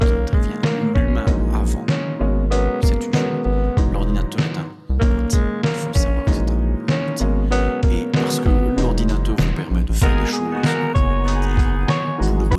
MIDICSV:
0, 0, Header, 1, 7, 480
1, 0, Start_track
1, 0, Key_signature, 5, "minor"
1, 0, Tempo, 625000
1, 13, Time_signature, 4, 2, 24, 8
1, 9641, End_track
2, 0, Start_track
2, 0, Title_t, "Analog synth pad"
2, 0, Program_c, 0, 89
2, 7693, Note_on_c, 0, 80, 94
2, 7694, Note_on_c, 0, 78, 83
2, 7695, Note_on_c, 0, 82, 83
2, 9356, Note_off_c, 0, 80, 0
2, 9357, Note_off_c, 0, 82, 0
2, 9376, Note_on_c, 0, 68, 89
2, 9376, Note_on_c, 0, 87, 101
2, 9641, Note_off_c, 0, 68, 0
2, 9641, Note_off_c, 0, 78, 0
2, 9641, Note_off_c, 0, 87, 0
2, 9641, End_track
3, 0, Start_track
3, 0, Title_t, "Horn section"
3, 0, Program_c, 1, 61
3, 7703, Note_on_c, 1, 59, 104
3, 7703, Note_on_c, 1, 63, 105
3, 7704, Note_on_c, 1, 68, 127
3, 7891, Note_off_c, 1, 59, 0
3, 7891, Note_off_c, 1, 63, 0
3, 7891, Note_off_c, 1, 68, 0
3, 8078, Note_on_c, 1, 59, 86
3, 8078, Note_on_c, 1, 63, 84
3, 8079, Note_on_c, 1, 66, 102
3, 8393, Note_off_c, 1, 63, 0
3, 8394, Note_off_c, 1, 59, 0
3, 8394, Note_off_c, 1, 66, 0
3, 8636, Note_on_c, 1, 59, 110
3, 8636, Note_on_c, 1, 63, 102
3, 8636, Note_on_c, 1, 68, 113
3, 9237, Note_off_c, 1, 68, 0
3, 9238, Note_off_c, 1, 59, 0
3, 9238, Note_off_c, 1, 63, 0
3, 9641, End_track
4, 0, Start_track
4, 0, Title_t, "Tenor saxophone"
4, 0, Program_c, 2, 66
4, 5, Note_on_c, 2, 58, 96
4, 224, Note_off_c, 2, 58, 0
4, 259, Note_on_c, 2, 56, 81
4, 472, Note_off_c, 2, 56, 0
4, 494, Note_on_c, 2, 58, 87
4, 709, Note_off_c, 2, 58, 0
4, 727, Note_on_c, 2, 61, 84
4, 1090, Note_off_c, 2, 61, 0
4, 1451, Note_on_c, 2, 61, 79
4, 1668, Note_off_c, 2, 61, 0
4, 1925, Note_on_c, 2, 59, 111
4, 2145, Note_off_c, 2, 59, 0
4, 2171, Note_on_c, 2, 58, 82
4, 2388, Note_off_c, 2, 58, 0
4, 2410, Note_on_c, 2, 59, 83
4, 2627, Note_off_c, 2, 59, 0
4, 2645, Note_on_c, 2, 59, 86
4, 3009, Note_off_c, 2, 59, 0
4, 3836, Note_on_c, 2, 58, 99
4, 4060, Note_off_c, 2, 58, 0
4, 4090, Note_on_c, 2, 56, 87
4, 4307, Note_off_c, 2, 56, 0
4, 4328, Note_on_c, 2, 58, 91
4, 4546, Note_off_c, 2, 58, 0
4, 4566, Note_on_c, 2, 61, 86
4, 4930, Note_off_c, 2, 61, 0
4, 5296, Note_on_c, 2, 61, 85
4, 5511, Note_off_c, 2, 61, 0
4, 5772, Note_on_c, 2, 59, 110
4, 5988, Note_off_c, 2, 59, 0
4, 6014, Note_on_c, 2, 58, 80
4, 6230, Note_off_c, 2, 58, 0
4, 6253, Note_on_c, 2, 59, 84
4, 6469, Note_off_c, 2, 59, 0
4, 6494, Note_on_c, 2, 59, 87
4, 6854, Note_off_c, 2, 59, 0
4, 7702, Note_on_c, 2, 70, 105
4, 7914, Note_off_c, 2, 70, 0
4, 7932, Note_on_c, 2, 68, 78
4, 8148, Note_off_c, 2, 68, 0
4, 8182, Note_on_c, 2, 70, 88
4, 8394, Note_off_c, 2, 70, 0
4, 8404, Note_on_c, 2, 73, 88
4, 8769, Note_off_c, 2, 73, 0
4, 9135, Note_on_c, 2, 73, 86
4, 9350, Note_off_c, 2, 73, 0
4, 9609, Note_on_c, 2, 71, 107
4, 9641, Note_off_c, 2, 71, 0
4, 9641, End_track
5, 0, Start_track
5, 0, Title_t, "Upright piano"
5, 0, Program_c, 3, 0
5, 6, Note_on_c, 3, 46, 87
5, 10, Note_on_c, 3, 51, 87
5, 14, Note_on_c, 3, 58, 86
5, 19, Note_on_c, 3, 61, 105
5, 958, Note_off_c, 3, 46, 0
5, 970, Note_on_c, 3, 46, 91
5, 971, Note_off_c, 3, 51, 0
5, 973, Note_off_c, 3, 58, 0
5, 973, Note_on_c, 3, 52, 77
5, 976, Note_off_c, 3, 61, 0
5, 976, Note_on_c, 3, 54, 85
5, 980, Note_on_c, 3, 56, 80
5, 983, Note_on_c, 3, 63, 102
5, 1674, Note_off_c, 3, 54, 0
5, 1678, Note_off_c, 3, 56, 0
5, 1683, Note_on_c, 3, 47, 91
5, 1686, Note_on_c, 3, 54, 77
5, 1690, Note_on_c, 3, 56, 83
5, 1691, Note_off_c, 3, 46, 0
5, 1693, Note_off_c, 3, 52, 0
5, 1693, Note_on_c, 3, 58, 82
5, 1697, Note_on_c, 3, 61, 104
5, 1698, Note_off_c, 3, 63, 0
5, 1859, Note_off_c, 3, 47, 0
5, 1860, Note_off_c, 3, 54, 0
5, 1862, Note_off_c, 3, 56, 0
5, 1864, Note_off_c, 3, 58, 0
5, 1865, Note_off_c, 3, 61, 0
5, 1920, Note_on_c, 3, 47, 92
5, 1924, Note_on_c, 3, 54, 84
5, 1927, Note_on_c, 3, 56, 80
5, 1930, Note_on_c, 3, 70, 89
5, 1933, Note_on_c, 3, 61, 108
5, 2376, Note_off_c, 3, 47, 0
5, 2377, Note_off_c, 3, 54, 0
5, 2379, Note_off_c, 3, 56, 0
5, 2381, Note_off_c, 3, 70, 0
5, 2382, Note_off_c, 3, 61, 0
5, 2418, Note_on_c, 3, 47, 95
5, 2421, Note_on_c, 3, 54, 84
5, 2424, Note_on_c, 3, 56, 86
5, 2427, Note_on_c, 3, 70, 85
5, 2431, Note_on_c, 3, 61, 95
5, 2892, Note_off_c, 3, 54, 0
5, 2895, Note_off_c, 3, 47, 0
5, 2895, Note_on_c, 3, 44, 85
5, 2899, Note_off_c, 3, 56, 0
5, 2899, Note_on_c, 3, 52, 84
5, 2900, Note_off_c, 3, 70, 0
5, 2902, Note_off_c, 3, 61, 0
5, 2903, Note_on_c, 3, 54, 82
5, 2907, Note_on_c, 3, 63, 94
5, 3568, Note_off_c, 3, 44, 0
5, 3570, Note_off_c, 3, 52, 0
5, 3572, Note_off_c, 3, 54, 0
5, 3574, Note_off_c, 3, 63, 0
5, 3847, Note_on_c, 3, 46, 92
5, 3851, Note_on_c, 3, 51, 86
5, 3856, Note_on_c, 3, 58, 86
5, 3860, Note_on_c, 3, 61, 104
5, 4799, Note_off_c, 3, 46, 0
5, 4811, Note_on_c, 3, 46, 90
5, 4812, Note_off_c, 3, 51, 0
5, 4814, Note_off_c, 3, 58, 0
5, 4814, Note_on_c, 3, 52, 80
5, 4816, Note_off_c, 3, 61, 0
5, 4818, Note_on_c, 3, 54, 84
5, 4821, Note_on_c, 3, 56, 81
5, 4825, Note_on_c, 3, 63, 99
5, 5516, Note_off_c, 3, 54, 0
5, 5519, Note_off_c, 3, 56, 0
5, 5524, Note_on_c, 3, 47, 88
5, 5527, Note_on_c, 3, 54, 79
5, 5531, Note_on_c, 3, 56, 84
5, 5532, Note_off_c, 3, 46, 0
5, 5534, Note_off_c, 3, 52, 0
5, 5534, Note_on_c, 3, 58, 83
5, 5538, Note_on_c, 3, 61, 101
5, 5539, Note_off_c, 3, 63, 0
5, 5699, Note_off_c, 3, 47, 0
5, 5701, Note_off_c, 3, 54, 0
5, 5702, Note_off_c, 3, 56, 0
5, 5704, Note_off_c, 3, 58, 0
5, 5706, Note_off_c, 3, 61, 0
5, 5760, Note_on_c, 3, 47, 94
5, 5764, Note_on_c, 3, 54, 84
5, 5766, Note_on_c, 3, 56, 80
5, 5771, Note_on_c, 3, 70, 90
5, 5773, Note_on_c, 3, 61, 106
5, 6216, Note_off_c, 3, 47, 0
5, 6217, Note_off_c, 3, 54, 0
5, 6219, Note_off_c, 3, 56, 0
5, 6221, Note_off_c, 3, 70, 0
5, 6222, Note_off_c, 3, 61, 0
5, 6258, Note_on_c, 3, 47, 95
5, 6261, Note_on_c, 3, 54, 82
5, 6265, Note_on_c, 3, 56, 83
5, 6269, Note_on_c, 3, 70, 87
5, 6271, Note_on_c, 3, 61, 92
5, 6731, Note_off_c, 3, 54, 0
5, 6734, Note_on_c, 3, 44, 85
5, 6736, Note_off_c, 3, 47, 0
5, 6738, Note_on_c, 3, 52, 86
5, 6739, Note_off_c, 3, 56, 0
5, 6741, Note_off_c, 3, 70, 0
5, 6742, Note_off_c, 3, 61, 0
5, 6743, Note_on_c, 3, 54, 83
5, 6747, Note_on_c, 3, 63, 95
5, 7407, Note_off_c, 3, 44, 0
5, 7409, Note_off_c, 3, 52, 0
5, 7412, Note_off_c, 3, 54, 0
5, 7414, Note_off_c, 3, 63, 0
5, 7690, Note_on_c, 3, 47, 101
5, 7695, Note_on_c, 3, 56, 93
5, 7699, Note_on_c, 3, 58, 83
5, 7704, Note_on_c, 3, 66, 104
5, 9349, Note_off_c, 3, 56, 0
5, 9352, Note_off_c, 3, 47, 0
5, 9356, Note_on_c, 3, 52, 89
5, 9357, Note_off_c, 3, 58, 0
5, 9358, Note_off_c, 3, 66, 0
5, 9360, Note_on_c, 3, 56, 82
5, 9365, Note_on_c, 3, 63, 81
5, 9369, Note_on_c, 3, 66, 99
5, 9535, Note_off_c, 3, 52, 0
5, 9537, Note_off_c, 3, 56, 0
5, 9540, Note_off_c, 3, 63, 0
5, 9542, Note_off_c, 3, 66, 0
5, 9605, Note_on_c, 3, 52, 87
5, 9609, Note_on_c, 3, 56, 85
5, 9614, Note_on_c, 3, 63, 90
5, 9618, Note_on_c, 3, 66, 113
5, 9641, Note_off_c, 3, 52, 0
5, 9641, Note_off_c, 3, 56, 0
5, 9641, Note_off_c, 3, 63, 0
5, 9641, Note_off_c, 3, 66, 0
5, 9641, End_track
6, 0, Start_track
6, 0, Title_t, "Analog synth bass"
6, 0, Program_c, 4, 38
6, 12, Note_on_c, 4, 35, 106
6, 196, Note_off_c, 4, 35, 0
6, 735, Note_on_c, 4, 34, 86
6, 918, Note_off_c, 4, 34, 0
6, 976, Note_on_c, 4, 34, 107
6, 1342, Note_off_c, 4, 34, 0
6, 1695, Note_on_c, 4, 32, 98
6, 2062, Note_off_c, 4, 32, 0
6, 2655, Note_on_c, 4, 32, 90
6, 2838, Note_off_c, 4, 32, 0
6, 2896, Note_on_c, 4, 28, 109
6, 3263, Note_off_c, 4, 28, 0
6, 3759, Note_on_c, 4, 36, 88
6, 3832, Note_off_c, 4, 36, 0
6, 3853, Note_on_c, 4, 35, 110
6, 4037, Note_off_c, 4, 35, 0
6, 4576, Note_on_c, 4, 34, 85
6, 4758, Note_off_c, 4, 34, 0
6, 4817, Note_on_c, 4, 34, 105
6, 5183, Note_off_c, 4, 34, 0
6, 5536, Note_on_c, 4, 32, 95
6, 5902, Note_off_c, 4, 32, 0
6, 6495, Note_on_c, 4, 32, 97
6, 6678, Note_off_c, 4, 32, 0
6, 6736, Note_on_c, 4, 28, 99
6, 6974, Note_on_c, 4, 30, 92
6, 6985, Note_off_c, 4, 28, 0
6, 7157, Note_off_c, 4, 30, 0
6, 7214, Note_on_c, 4, 28, 95
6, 7324, Note_off_c, 4, 28, 0
6, 7456, Note_on_c, 4, 34, 92
6, 7565, Note_off_c, 4, 34, 0
6, 7598, Note_on_c, 4, 33, 93
6, 7671, Note_off_c, 4, 33, 0
6, 7693, Note_on_c, 4, 32, 102
6, 7877, Note_off_c, 4, 32, 0
6, 8416, Note_on_c, 4, 30, 94
6, 9104, Note_off_c, 4, 30, 0
6, 9375, Note_on_c, 4, 32, 102
6, 9641, Note_off_c, 4, 32, 0
6, 9641, End_track
7, 0, Start_track
7, 0, Title_t, "Drums"
7, 12, Note_on_c, 9, 36, 111
7, 14, Note_on_c, 9, 42, 97
7, 89, Note_off_c, 9, 36, 0
7, 90, Note_off_c, 9, 42, 0
7, 252, Note_on_c, 9, 36, 93
7, 329, Note_off_c, 9, 36, 0
7, 486, Note_on_c, 9, 40, 94
7, 492, Note_on_c, 9, 38, 114
7, 506, Note_on_c, 9, 42, 80
7, 562, Note_off_c, 9, 40, 0
7, 569, Note_off_c, 9, 38, 0
7, 583, Note_off_c, 9, 42, 0
7, 734, Note_on_c, 9, 36, 90
7, 811, Note_off_c, 9, 36, 0
7, 975, Note_on_c, 9, 36, 109
7, 980, Note_on_c, 9, 42, 82
7, 1052, Note_off_c, 9, 36, 0
7, 1057, Note_off_c, 9, 42, 0
7, 1445, Note_on_c, 9, 40, 84
7, 1452, Note_on_c, 9, 38, 108
7, 1460, Note_on_c, 9, 42, 70
7, 1522, Note_off_c, 9, 40, 0
7, 1528, Note_off_c, 9, 38, 0
7, 1537, Note_off_c, 9, 42, 0
7, 1934, Note_on_c, 9, 42, 97
7, 2011, Note_off_c, 9, 42, 0
7, 2173, Note_on_c, 9, 36, 93
7, 2250, Note_off_c, 9, 36, 0
7, 2407, Note_on_c, 9, 40, 90
7, 2413, Note_on_c, 9, 38, 114
7, 2427, Note_on_c, 9, 42, 79
7, 2483, Note_off_c, 9, 40, 0
7, 2490, Note_off_c, 9, 38, 0
7, 2504, Note_off_c, 9, 42, 0
7, 2896, Note_on_c, 9, 36, 111
7, 2902, Note_on_c, 9, 42, 86
7, 2973, Note_off_c, 9, 36, 0
7, 2979, Note_off_c, 9, 42, 0
7, 3366, Note_on_c, 9, 40, 85
7, 3372, Note_on_c, 9, 38, 106
7, 3381, Note_on_c, 9, 42, 70
7, 3443, Note_off_c, 9, 40, 0
7, 3449, Note_off_c, 9, 38, 0
7, 3458, Note_off_c, 9, 42, 0
7, 3853, Note_on_c, 9, 36, 114
7, 3856, Note_on_c, 9, 42, 98
7, 3929, Note_off_c, 9, 36, 0
7, 3932, Note_off_c, 9, 42, 0
7, 4093, Note_on_c, 9, 36, 93
7, 4170, Note_off_c, 9, 36, 0
7, 4327, Note_on_c, 9, 40, 93
7, 4333, Note_on_c, 9, 38, 114
7, 4348, Note_on_c, 9, 42, 80
7, 4404, Note_off_c, 9, 40, 0
7, 4410, Note_off_c, 9, 38, 0
7, 4424, Note_off_c, 9, 42, 0
7, 4575, Note_on_c, 9, 36, 91
7, 4651, Note_off_c, 9, 36, 0
7, 4816, Note_on_c, 9, 36, 111
7, 4822, Note_on_c, 9, 42, 84
7, 4893, Note_off_c, 9, 36, 0
7, 4898, Note_off_c, 9, 42, 0
7, 5286, Note_on_c, 9, 40, 83
7, 5292, Note_on_c, 9, 38, 109
7, 5301, Note_on_c, 9, 42, 69
7, 5363, Note_off_c, 9, 40, 0
7, 5369, Note_off_c, 9, 38, 0
7, 5378, Note_off_c, 9, 42, 0
7, 5776, Note_on_c, 9, 42, 101
7, 5853, Note_off_c, 9, 42, 0
7, 6011, Note_on_c, 9, 42, 57
7, 6014, Note_on_c, 9, 36, 92
7, 6088, Note_off_c, 9, 42, 0
7, 6091, Note_off_c, 9, 36, 0
7, 6248, Note_on_c, 9, 40, 93
7, 6254, Note_on_c, 9, 38, 115
7, 6269, Note_on_c, 9, 42, 80
7, 6325, Note_off_c, 9, 40, 0
7, 6331, Note_off_c, 9, 38, 0
7, 6346, Note_off_c, 9, 42, 0
7, 6494, Note_on_c, 9, 38, 35
7, 6495, Note_on_c, 9, 36, 90
7, 6571, Note_off_c, 9, 38, 0
7, 6572, Note_off_c, 9, 36, 0
7, 6742, Note_on_c, 9, 42, 81
7, 6819, Note_off_c, 9, 42, 0
7, 6982, Note_on_c, 9, 42, 50
7, 7058, Note_off_c, 9, 42, 0
7, 7206, Note_on_c, 9, 40, 84
7, 7212, Note_on_c, 9, 38, 110
7, 7221, Note_on_c, 9, 42, 68
7, 7283, Note_off_c, 9, 40, 0
7, 7289, Note_off_c, 9, 38, 0
7, 7298, Note_off_c, 9, 42, 0
7, 7693, Note_on_c, 9, 36, 119
7, 7695, Note_on_c, 9, 42, 99
7, 7769, Note_off_c, 9, 36, 0
7, 7772, Note_off_c, 9, 42, 0
7, 7931, Note_on_c, 9, 42, 59
7, 7931, Note_on_c, 9, 82, 58
7, 8008, Note_off_c, 9, 42, 0
7, 8008, Note_off_c, 9, 82, 0
7, 8167, Note_on_c, 9, 40, 92
7, 8173, Note_on_c, 9, 38, 116
7, 8188, Note_on_c, 9, 42, 83
7, 8244, Note_off_c, 9, 40, 0
7, 8250, Note_off_c, 9, 38, 0
7, 8265, Note_off_c, 9, 42, 0
7, 8415, Note_on_c, 9, 36, 96
7, 8415, Note_on_c, 9, 82, 53
7, 8492, Note_off_c, 9, 36, 0
7, 8492, Note_off_c, 9, 82, 0
7, 8662, Note_on_c, 9, 42, 85
7, 8739, Note_off_c, 9, 42, 0
7, 8888, Note_on_c, 9, 36, 83
7, 8902, Note_on_c, 9, 42, 52
7, 8902, Note_on_c, 9, 82, 52
7, 8965, Note_off_c, 9, 36, 0
7, 8979, Note_off_c, 9, 42, 0
7, 8979, Note_off_c, 9, 82, 0
7, 9126, Note_on_c, 9, 40, 90
7, 9132, Note_on_c, 9, 38, 112
7, 9141, Note_on_c, 9, 42, 72
7, 9203, Note_off_c, 9, 40, 0
7, 9209, Note_off_c, 9, 38, 0
7, 9218, Note_off_c, 9, 42, 0
7, 9388, Note_on_c, 9, 82, 55
7, 9465, Note_off_c, 9, 82, 0
7, 9612, Note_on_c, 9, 36, 116
7, 9615, Note_on_c, 9, 42, 100
7, 9641, Note_off_c, 9, 36, 0
7, 9641, Note_off_c, 9, 42, 0
7, 9641, End_track
0, 0, End_of_file